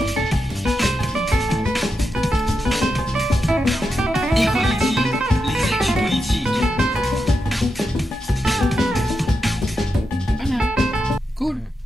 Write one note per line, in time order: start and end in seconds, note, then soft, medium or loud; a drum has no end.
0.00 0.12 G1 medium
0.00 0.13 E4 medium
0.00 0.15 D5 medium
0.00 closed hi-hat soft
0.00 low conga medium
0.16 0.24 E1 medium
0.16 0.43 D4 medium
0.16 0.32 A4 medium
0.16 closed hi-hat soft
0.16 high conga medium
0.16 low agogo medium
0.25 shekere medium
0.32 0.47 C2 medium
0.32 muted clean electric guitar stroke medium
0.32 kick medium
0.32 closed hi-hat medium
0.32 low agogo medium
0.42 low conga soft
0.49 0.63 G2 medium
0.49 closed hi-hat medium
0.49 low conga medium
0.58 high conga medium
0.65 0.79 B3 medium
0.65 0.82 B4 medium
0.65 kick medium
0.65 closed hi-hat soft
0.65 low agogo medium
0.76 shekere soft
0.82 0.96 C2 medium
0.82 1.14 C5 medium
0.82 snare medium
0.82 closed hi-hat medium
0.82 shekere medium
0.91 low conga soft
0.91 shekere soft
0.99 closed hi-hat soft
0.99 high conga medium
0.99 low conga medium
0.99 low agogo medium
1.08 shekere medium
1.15 1.29 D4 medium
1.15 1.31 D5 medium
1.15 closed hi-hat soft
1.24 low conga soft
1.24 shekere soft
1.32 1.46 A1 medium
1.32 1.59 C4 medium
1.32 1.64 A4 medium
1.32 kick medium
1.32 closed hi-hat medium
1.32 high conga medium
1.32 low agogo medium
1.32 shekere medium
1.41 shekere soft
1.49 1.63 A2 medium
1.49 closed hi-hat soft
1.49 low conga medium
1.49 low agogo medium
1.58 low conga soft
1.58 shekere soft
1.65 1.92 A3 medium
1.65 1.82 B4 medium
1.65 closed hi-hat soft
1.65 low conga soft
1.65 shekere medium
1.75 high conga medium
1.75 low conga soft
1.82 muted clean electric guitar stroke medium
1.82 snare medium
1.82 closed hi-hat medium
1.82 low agogo medium
1.90 2.11 A1 medium
1.90 shekere medium
1.99 2.12 D4 medium
1.99 kick medium
1.99 closed hi-hat soft
1.99 low conga medium
2.15 2.23 A1 medium
2.15 2.41 C4 medium
2.15 2.31 B4 medium
2.15 closed hi-hat soft
2.15 high conga medium
2.15 low agogo medium
2.15 shekere soft
2.32 2.46 D2 medium
2.32 2.64 A4 medium
2.32 kick medium
2.32 closed hi-hat medium
2.32 low agogo medium
2.32 shekere soft
2.42 shekere soft
2.48 2.56 D3 medium
2.48 closed hi-hat soft
2.48 low conga medium
2.48 shekere medium
2.57 2.68 D2 medium
2.57 high conga medium
2.65 2.86 D3 medium
2.65 2.78 B3 medium
2.65 2.81 B4 medium
2.65 kick medium
2.65 closed hi-hat soft
2.65 low conga soft
2.65 low agogo medium
2.81 3.07 C4 medium
2.81 3.13 C5 medium
2.81 snare medium
2.81 closed hi-hat medium
2.81 shekere medium
2.91 2.97 C2 medium
2.98 closed hi-hat soft
2.98 high conga medium
2.98 low agogo medium
3.07 3.21 C2 medium
3.07 shekere medium
3.15 3.28 D4 medium
3.15 3.31 D5 medium
3.15 closed hi-hat soft
3.15 low conga soft
3.24 low conga soft
3.24 shekere soft
3.30 3.52 G1 loud
3.30 3.57 D4 medium
3.30 kick medium
3.30 closed hi-hat medium
3.30 high conga medium
3.30 low agogo medium
3.30 shekere medium
3.48 3.57 E4 medium
3.48 closed hi-hat soft
3.48 low conga medium
3.48 low agogo medium
3.57 3.70 E1 medium
3.57 3.65 C#4 medium
3.64 3.91 B3 medium
3.64 muted clean electric guitar stroke medium
3.64 closed hi-hat soft
3.64 high conga medium
3.64 low conga soft
3.73 3.82 D#4 medium
3.73 shekere soft
3.82 3.91 E4 medium
3.82 snare medium
3.82 closed hi-hat medium
3.82 low agogo medium
3.89 4.03 E1 medium
3.89 3.98 F#4 medium
3.89 shekere medium
3.98 4.11 E4 medium
3.98 4.07 G4 medium
3.98 closed hi-hat soft
3.98 high conga medium
3.98 low conga medium
4.07 4.14 E4 medium
4.14 4.41 D4 medium
4.14 4.22 F#4 medium
4.14 closed hi-hat soft
4.14 low agogo medium
4.23 4.30 D4 medium
4.23 shekere medium
4.30 4.52 C2 medium
4.30 4.47 E4 medium
4.30 kick medium
4.30 closed hi-hat medium
4.30 high conga medium
4.30 low conga soft
4.30 low agogo medium
4.47 4.55 A4 loud
4.47 closed hi-hat soft
4.47 low conga medium
4.55 4.63 G2 medium
4.55 4.63 F#4 medium
4.63 4.78 A1 medium
4.63 4.77 B3 medium
4.63 4.71 G4 medium
4.63 kick medium
4.63 closed hi-hat soft
4.63 high conga loud
4.63 low conga soft
4.63 low agogo medium
4.71 4.80 G#4 medium
4.71 shekere soft
4.80 5.08 C4 medium
4.80 4.89 A4 medium
4.80 snare medium
4.80 closed hi-hat medium
4.80 shekere medium
4.97 5.11 C3 medium
4.97 5.05 C5 medium
4.97 closed hi-hat soft
4.97 high conga loud
4.97 low conga loud
4.97 low agogo medium
5.05 5.13 B4 medium
5.05 shekere medium
5.13 5.27 D4 medium
5.13 5.20 A4 medium
5.13 closed hi-hat soft
5.13 low conga soft
5.21 5.30 C5 medium
5.30 5.38 A1 medium
5.30 5.57 C4 medium
5.30 5.55 A4 medium
5.30 kick medium
5.30 closed hi-hat medium
5.30 high conga medium
5.30 low agogo medium
5.30 shekere loud
5.47 5.74 A1 loud
5.47 closed hi-hat soft
5.47 low conga loud
5.47 low agogo medium
5.55 5.63 B4 medium
5.63 5.89 A3 medium
5.63 5.71 C5 loud
5.63 snare soft
5.63 closed hi-hat soft
5.63 high conga medium
5.63 low conga soft
5.63 shekere medium
5.72 5.80 A4 medium
5.72 shekere soft
5.80 5.97 F#1 medium
5.80 5.88 G4 medium
5.80 snare medium
5.80 closed hi-hat medium
5.80 low agogo medium
5.88 5.96 F4 medium
5.88 shekere medium
5.96 6.03 A2 medium
5.96 6.09 D4 medium
5.96 6.06 F#4 medium
5.96 closed hi-hat medium
5.96 high conga medium
5.96 low conga medium
6.11 6.26 C#2 medium
6.11 6.38 C4 medium
6.11 closed hi-hat soft
6.11 low agogo medium
6.22 shekere medium
6.29 6.37 D2 loud
6.29 kick medium
6.29 closed hi-hat medium
6.29 high conga loud
6.29 low conga soft
6.29 low agogo medium
6.46 6.60 D2 medium
6.46 6.62 B4 medium
6.46 closed hi-hat medium
6.46 low conga medium
6.46 shekere loud
6.60 6.74 B3 medium
6.60 6.79 A4 medium
6.60 kick medium
6.60 closed hi-hat soft
6.60 high conga loud
6.60 low conga soft
6.60 low agogo medium
6.71 shekere soft
6.78 6.86 A1 medium
6.78 7.05 C4 medium
6.78 6.95 C5 loud
6.78 snare medium
6.78 closed hi-hat medium
6.78 shekere loud
6.94 7.02 A1 medium
6.94 7.27 B4 medium
6.94 closed hi-hat soft
6.94 high conga loud
6.94 low agogo medium
7.03 7.17 C2 medium
7.03 shekere medium
7.12 7.25 D4 medium
7.12 closed hi-hat soft
7.12 low conga soft
7.28 7.50 G1 loud
7.28 7.54 D4 medium
7.28 kick medium
7.28 closed hi-hat medium
7.28 high conga loud
7.28 low agogo medium
7.28 shekere medium
7.46 closed hi-hat soft
7.46 low conga loud
7.46 low agogo medium
7.53 7.67 E1 medium
7.61 7.88 B3 medium
7.61 snare soft
7.61 closed hi-hat soft
7.61 high conga medium
7.61 low conga soft
7.61 shekere medium
7.71 shekere soft
7.79 snare medium
7.79 closed hi-hat medium
7.79 low agogo medium
7.86 8.00 E1 medium
7.86 shekere medium
7.95 8.08 E4 medium
7.95 closed hi-hat soft
7.95 high conga medium
8.11 8.37 D4 medium
8.11 closed hi-hat soft
8.11 low agogo medium
8.21 shekere medium
8.28 8.49 C2 loud
8.28 kick medium
8.28 closed hi-hat medium
8.28 high conga loud
8.28 low conga soft
8.28 low agogo medium
8.45 8.61 A4 medium
8.45 closed hi-hat medium
8.45 low conga medium
8.45 shekere medium
8.53 8.60 G2 medium
8.61 8.76 A1 medium
8.61 8.74 B3 medium
8.61 8.78 G4 medium
8.61 kick medium
8.61 closed hi-hat medium
8.61 high conga loud
8.61 low conga soft
8.61 low agogo medium
8.72 shekere soft
8.78 9.04 C4 medium
8.78 8.94 B4 loud
8.78 snare medium
8.78 closed hi-hat medium
8.78 shekere loud
8.94 9.08 B1 medium
8.94 9.28 A4 medium
8.94 closed hi-hat soft
8.94 high conga loud
8.94 low conga loud
8.94 low agogo medium
9.05 shekere medium
9.10 9.24 E4 medium
9.10 closed hi-hat soft
9.10 low conga soft
9.27 9.35 A1 medium
9.27 muted steel-string acoustic guitar stroke medium
9.27 kick medium
9.27 closed hi-hat medium
9.27 high conga loud
9.27 low agogo medium
9.27 shekere loud
9.45 9.72 A1 loud
9.45 closed hi-hat medium
9.45 low conga medium
9.45 low agogo medium
9.54 shekere soft
9.62 9.88 A3 medium
9.62 closed hi-hat medium
9.62 high conga medium
9.62 shekere medium
9.77 9.97 F#1 medium
9.77 snare medium
9.77 closed hi-hat medium
9.77 low agogo medium
9.77 shekere soft
9.86 low conga soft
9.86 shekere medium
9.94 10.02 A2 medium
9.94 10.08 D4 medium
9.94 kick medium
9.94 closed hi-hat soft
9.94 high conga medium
9.94 low conga medium
10.11 10.25 F#2 medium
10.11 10.37 C4 medium
10.11 closed hi-hat soft
10.11 low agogo medium
10.20 shekere medium
10.28 10.35 D2 loud
10.28 kick medium
10.28 closed hi-hat medium
10.28 high conga medium
10.28 low agogo medium
10.37 shekere soft
10.44 10.58 D2 medium
10.44 closed hi-hat medium
10.44 low conga medium
10.44 shekere medium
10.54 shekere soft
10.60 10.77 A4 medium
10.60 muted steel-string acoustic guitar stroke medium
10.60 kick medium
10.60 closed hi-hat soft
10.60 high conga medium
10.60 low agogo medium
10.77 10.85 A1 loud
10.77 11.03 C4 medium
10.77 10.93 C5 medium
10.77 snare medium
10.77 closed hi-hat medium
10.77 high conga medium
10.77 shekere medium
10.88 shekere soft
10.93 11.01 A1 medium
10.93 11.18 A4 medium
10.93 closed hi-hat soft
10.93 low conga medium
10.93 low agogo medium
11.03 11.16 C2 medium
11.03 shekere medium
11.10 11.18 D4 medium
11.10 closed hi-hat soft
11.10 low conga medium